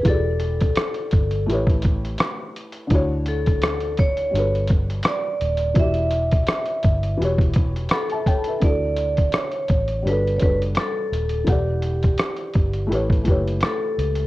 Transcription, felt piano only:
0.03 E3 E4 F#4
0.08 G4 D5
1.46 A3 E4 G4
1.52 B4 C#5
2.87 D3 D4
2.91 E4 F#4 C#5
4.31 G3 D4 F#4
4.37 A4 B4
5.74 E3 E4 F#4
5.80 G4 D5
7.17 E3 E4 F#4
7.22 G4 C#5
7.91 F#5 B5
8.12 E5 A5
8.28 C#5 G5
8.48 B4 E5
8.60 D3 D4 E4
8.65 F#4 A4
10.02 G3 D4 F#4
10.08 A4 B4
10.38 G3 D4 F#4
10.43 A4 C#5
11.44 E3 E4 F#5
11.50 G4 D5
12.87 A3 E4 G4
12.92 B4 C#5
13.23 A3 E4
13.27 G4 B4 C#5

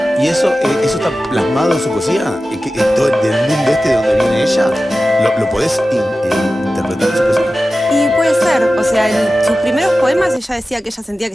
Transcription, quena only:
Already playing: A5
0.32 G5
0.67 E5
1.02 D5
1.37 D#5
1.51 E5
2.77 G4
3.31 A4
3.49 C5
3.56 E5
3.60 C5
4.01 A4
4.06 G4
4.71 A4
4.89 C5
5.54 B4
5.60 G4
6.99 F4
7.52 A4
7.72 C5
8.25 F4
8.93 C5
9.12 A4
9.82 F4

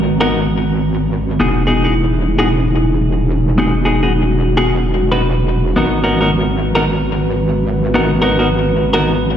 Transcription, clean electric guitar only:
0.21 B3 D#4 F#4 A#4
1.40 B3 D#4 F#4 G#4
1.67 B3 D#4 F#4 G#4
1.84 B3 D#4 F#4 G#4
2.39 B3 D#4 F#4 G#4
3.58 B3 D#4 F#4 G#4
3.85 B3 D#4 F#4 G#4
4.03 B3 D#4 F#4 G#4
4.57 B3 D#4 F#4 G#4
5.12 B3 D#4 F#4 B4
5.76 B3 D#4 F#4 A#4
6.04 B3 D#4 F#4 A#4
6.21 B3 D#4 F#4 A#4
6.75 B3 D#4 F#4 A#4
7.94 B3 D#4 F#4 A#4
8.22 B3 D#4 F#4 A#4
8.39 B3 D#4 F#4 A#4
8.93 B3 D#4 F#4 A#4

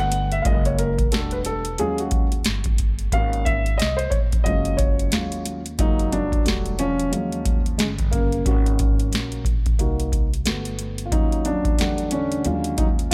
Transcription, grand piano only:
Already playing: A3 B3 F#4
0.00 F#5
0.32 E5
0.42 G#3 A#3 F4 D#5 F5
0.66 C#5
0.79 A#4
1.11 G3 A3 D4 F#4 A4
1.32 B4
1.46 A4
1.79 F#3 G#3 C#4 F4 G#4
2.00 F#4
3.13 A#3 C#4 F#4 F5
3.45 E5
3.78 D#5
3.97 C5
4.10 C#5
4.44 F#3 G#3 C#4 F4 D#5
4.77 C#5
5.12 F#3 G#3 C#4 F4
5.78 F#3 G#3 A#3 D#4 F4
6.12 F#3 D4
6.45 G3 A3 D4 F#4
6.79 F3 C#4
7.12 F#3 G#3 C#4 F4
7.78 C#3 G#3
8.11 C#3 A#3
8.45 A#3 C#4 F#4
9.79 A#3 D#4 F#4
10.45 A3 B3 F#4
11.06 F4
11.12 F#3 C#4 D#4 F4
11.46 F#3 D4
11.79 G3 A3 D4 F#5
12.12 D3 C#4
12.45 F#3 G#3 C#4 F4
12.78 F#3 D#4

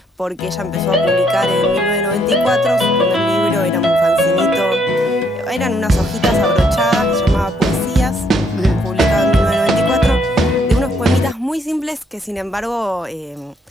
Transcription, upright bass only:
5.90 E1
6.10 muted upright bass stroke
6.25 G#1
6.45 muted upright bass stroke
6.59 C#2
6.93 E1
7.13 B1
7.27 E1
7.48 muted upright bass stroke
7.62 G#1
7.96 A1
8.17 B1
8.31 G#1
8.51 muted upright bass stroke
8.65 A1
8.85 muted upright bass stroke
9.00 C#2
9.34 F#1
9.54 muted upright bass stroke
9.68 A1
9.89 C#2
10.03 B1
10.23 muted upright bass stroke
10.37 D#2
10.57 muted upright bass stroke
10.71 E2
10.91 F#2
11.06 F#2
11.26 muted upright bass stroke

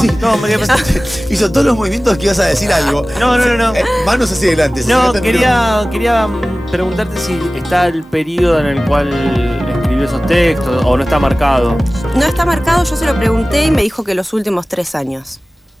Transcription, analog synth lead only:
0.58 C5
1.55 C#5
2.53 D#5
3.01 C#5
8.77 D#5
8.87 C#5
9.11 F5
9.60 D#5
10.09 C#5
12.04 A#4
12.19 C5
12.68 D#5
12.77 C5
13.02 F5
13.51 D#5

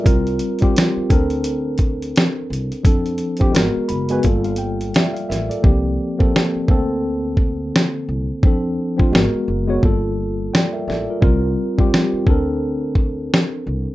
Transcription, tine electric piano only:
0.04 G3 C4 F4 A#4
0.61 G3 C4 F4 G4
1.10 C4 D4 A4 A#4
2.83 F3 C4 D4 A4
3.39 F3 C4 D4 G4
3.52 G#3 B3 F#4 A#4
3.88 B5
4.10 G#3 B3 F#4 B4 G#5
4.24 G3 A#3 F4 A4 F5
4.45 F5
4.58 G5
4.96 D5 E5 G5
5.13 F5
5.29 A#4 E5
5.50 A4 D5
5.62 F3 A#3 C4 G4
6.18 F3 A#3 C4 A4
6.68 D3 A#3 C4 A4
8.44 F3 C4 D4 A4
8.97 F3 C4 D4 F4
9.12 G#3 B3 F#4 A#4
9.67 G#3 B3 F#4 C#5
9.82 G3 A#3 F4 A4
10.53 D5 G5
10.73 A#4 E5
10.88 A4 D5 E5
11.10 F4 A#4
11.21 G3 C4 F4 A#4
11.78 G3 C4 F4 G4
12.28 C4 D4 A4 A#4

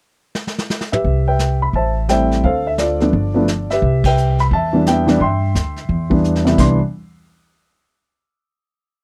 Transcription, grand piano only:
0.92 G4 B4 E5
1.28 B4 E5 G5
1.62 B5
1.76 C5 E5 A5
2.08 G3 A3 C4 E4 C5 E5 G5
2.44 A4 C5 F5
2.67 E5
2.78 F4 A4 D5
3.00 F3 A3 B3 D4
3.34 F3 A3 B3 D4
3.71 G4 B4 E5
4.06 B4 E5 G5
4.40 B5
4.53 E5 A5
4.73 E3 G3 B3 D4
4.87 B3 E5 G5
5.07 E3 G3 B3 D4
5.21 E5 G5 C6
6.10 E3 G3 B3 D4
6.45 C2 E3 G3 B3 E4
6.59 E3 G3 B3 D4 C6

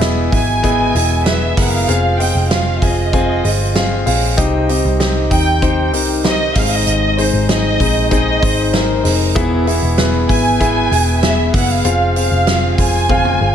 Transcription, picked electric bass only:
Already playing: E1
0.32 G#1
0.95 E1
1.57 F#1
1.88 F1
2.35 F1
2.82 F1
3.45 G1
4.07 A#1
4.38 C2
4.85 C2
5.31 D#2
5.93 C2
6.56 G#1
6.87 G#1
7.33 G#1
7.80 A#1
8.43 G#1
9.05 F1
9.36 E1
9.82 E1
10.29 G#1
10.91 E1
11.54 F#1
11.85 F1
12.31 F1
12.78 F1
13.41 G1

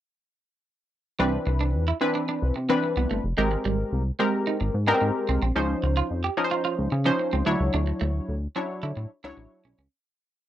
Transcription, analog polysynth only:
1.19 E3 C4 D4 B4
2.01 E3 C4 D4 B4
2.69 E3 C4 D4 B4
3.37 G#3 C4 G4 A#4
4.19 G#3 C4 G4 A#4
4.87 G#3 B3 G4 A#4
4.94 C4
5.55 F3 C#4 D#4 C5
6.37 F3 C#4 D#4 A#4
6.44 C5
7.05 F3 C#4 D#4 C5
7.46 F#3 D4 E4 C#5
8.56 F#3 D4 E4 C#5
9.24 F#3 D4 E4 C#5

